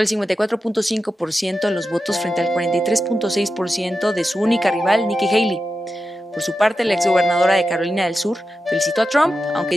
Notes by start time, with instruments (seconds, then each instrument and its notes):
1.52 dizi D5
1.83 dizi C5
2.00 dizi D5
2.09 hammered dulcimer F3
2.15 dizi F5
2.40 hammered dulcimer C4
2.70 hammered dulcimer F4
3.89 dizi D5
4.19 dizi C5
4.33 dizi D5
4.45 hammered dulcimer F3, dizi F5
4.64 dizi G5
4.79 dizi G5 A5
4.85 dizi A5
4.94 dizi F5
5.11 dizi G5
6.32 dizi D5
6.60 dizi C5
6.74 dizi D5
6.86 hammered dulcimer F3, dizi F5
8.65 dizi D5
8.96 dizi C5
9.18 dizi F5
9.24 hammered dulcimer D3, dizi D5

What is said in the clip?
el 54.5% de los votos frente al 43.6% de su única rival, Nikki Haley. Por su parte, la exgobernadora de Carolina del Sur felicitó a Trump, aunque